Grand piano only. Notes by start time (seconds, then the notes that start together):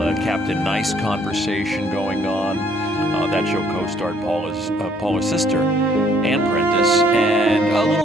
0.06 G#2
0.47 D#3
0.88 G#3
1.30 D#4
1.72 C5
2.13 D#4
2.55 G#2
2.96 D#3
3.37 G#3
3.79 D#4
4.23 C5
4.67 D#4
5.09 G#2
5.52 D#3
5.95 G#3
6.38 D#4
6.77 C5
7.15 D#4
7.50 G#2
7.83 D#3